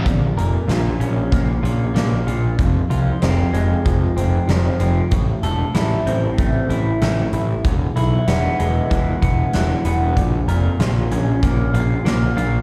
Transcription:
<<
  \new Staff \with { instrumentName = "Clean electric guitar" } { \time 4/4 \key bes \lydian \tempo 4 = 95 bes,8 bes'8 f'8 des'8 bes8 f'8 bes8 f'8 | f,8 f'8 c'8 aes8 f8 c'8 f8 c'8 | a,8 a'8 e'8 c'8 a8 e'8 a8 e'8 | e,8 e'8 b8 gis8 e8 b8 e8 b8 |
bes,8 bes'8 f'8 des'8 bes8 f'8 bes8 f'8 | }
  \new Staff \with { instrumentName = "Picked electric bass" } { \clef bass \time 4/4 \key bes \lydian bes,,8 f,,8 bes,,8 bes,,8 bes,,8 bes,,8 bes,,8 bes,,8 | f,,8 c,8 f,,8 f,,8 f,,8 f,,8 f,,8 f,,8 | a,,8 e,,8 a,,8 a,,8 a,,8 a,,8 a,,8 a,,8 | e,,8 b,,8 e,,8 e,,8 e,,8 e,,8 e,,8 e,,8 |
bes,,8 f,,8 bes,,8 bes,,8 bes,,8 bes,,8 bes,,8 bes,,8 | }
  \new DrumStaff \with { instrumentName = "Drums" } \drummode { \time 4/4 <hh bd>8 hh8 <hh sn>8 hh8 <hh bd>8 hh8 <hh sn>8 hh8 | <hh bd>8 hh8 <hh sn>8 hh8 <hh bd>8 hh8 <hh sn>8 hh8 | <hh bd>8 hh8 <hh sn>8 hh8 <hh bd>8 hh8 <hh sn>8 hh8 | <hh bd>8 hh8 <hh sn>8 hh8 <hh bd>8 <hh bd>8 <hh sn>8 hh8 |
<hh bd>8 hh8 <hh sn>8 hh8 <hh bd>8 hh8 <hh sn>8 hh8 | }
>>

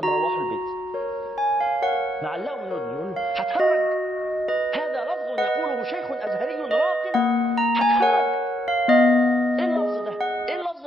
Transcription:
\new Staff \with { instrumentName = "Handbells" } { \time 4/4 \key fis \major \tempo 4 = 68 << { ais''4. gis''16 eis''16 fis''4. eis''8 | dis''4 dis''4 fis''4. dis''8 | fis''8 ais''16 gis''16 fis''8. eis''16 dis''4. fis''8 | } \\ { fis'4 <ais' cis''>4 <ais' cis''>4 <ais' cis''>4 | fis'4 b'4 <b' dis''>4 <b' dis''>4 | ais4 <ais' cis''>4 b4 <gis' dis''>4 | } >> }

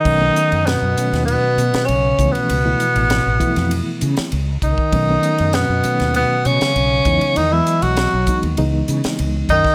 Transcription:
<<
  \new Staff \with { instrumentName = "Tenor saxophone" } { \time 4/4 \key b \mixolydian \tempo 4 = 99 dis'4 b4 b4 cis'8. b16~ | b2~ b8. r8. dis'8~ | dis'4 b4 b8 cis'4. | dis'16 e'8 fis'4 r4. r16 dis'8 | }
  \new Staff \with { instrumentName = "Reed electric piano" } { \time 4/4 \key b \mixolydian <dis fis a b cis'>16 <dis fis a b cis'>4 r16 <dis fis a b cis'>4. r8 <e eis a b cis'>8 | r16 <e eis a b e'>4 r16 <e eis a b e'>4. r4 | <dis fis a b cis'>16 <dis fis a b cis'>4 r16 <dis fis a b cis'>4. r8 <e fis gis b dis'>8 | r16 <e fis gis b dis''>4 r16 <e fis gis b dis'>8 <cis e gis b dis'>4. r8 | }
  \new Staff \with { instrumentName = "Bass clarinet" } { \clef bass \time 4/4 \key b \mixolydian dis4 b,4 b,4 cis8. b,16~ | b,2~ b,8. r8. dis8~ | dis4 b,4 b,8 cis4. | dis16 e8 fis4 r4. r16 dis8 | }
  \new Staff \with { instrumentName = "Fretless electric bass" } { \clef bass \time 4/4 \key b \mixolydian b,,8 r16 fis,8 fis,16 r16 dis,8 r16 b,16 r16 b,,8 cis,16 r16 | cis,8 r16 a,,8 a,,16 r16 eis,8 r16 cis16 r16 cis,8 cis,16 r16 | b,,8 r16 fis,8 fis,16 r16 dis,8 r16 b,16 r16 b,,8 e,16 r16 | e,8 r16 b,,8 b,,16 r16 dis,16 cis,8 cis16 r16 cis,8 fis,16 r16 | }
  \new DrumStaff \with { instrumentName = "Drums" } \drummode { \time 4/4 <cymc bd>8 <hhp cymr>16 cymr16 <cymr sn>8 <hhp cymr>16 <cymr sn>16 cymr8 <hhp cymr>16 <cymr sn>16 cymr8 <hhp bd cymr>16 cymr16 | cymr8 <hhp cymr>16 cymr16 <cymr sn>8 <hhp bd cymr>16 <cymr sn>16 cymr8 <hhp cymr>16 <cymr sn>16 cymr8 <hhp bd cymr>16 bd16 | <bd cymr>8 <hhp cymr>16 cymr16 <cymr sn>8 <hhp cymr>16 <cymr sn>16 cymr8 <hhp cymr>16 <cymr sn>16 cymr8 <hhp bd cymr>16 cymr16 | cymr8 <hhp cymr>16 cymr16 <cymr sn>8 <hhp bd cymr>16 cymr16 cymr8 <hhp cymr>16 <cymr sn>16 cymr8 <hhp bd cymr>16 <bd sn>16 | }
>>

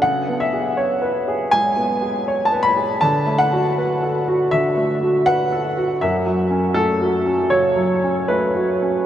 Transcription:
\new Staff \with { instrumentName = "Grand piano" } { \time 4/4 \key fis \minor \tempo 4 = 80 << { fis''8 e''4. gis''4~ gis''16 a''16 b''8 | a''8 fis''4. e''4 fis''4 | e''4 a'4 cis''4 b'4 | } \\ { \tuplet 3/2 { cis8 b8 gis'8 cis''8 b'8 gis'8 gis8 b8 gis'8 cis''8 b'8 gis'8 } | \tuplet 3/2 { d8 a8 fis'8 b'8 a'8 fis'8 d8 a8 fis'8 b'8 a'8 fis'8 } | \tuplet 3/2 { fis,8 fis8 cis'8 a8 fis'8 cis'8 cis8 fis8 cis'8 a8 fis'8 cis'8 } | } >> }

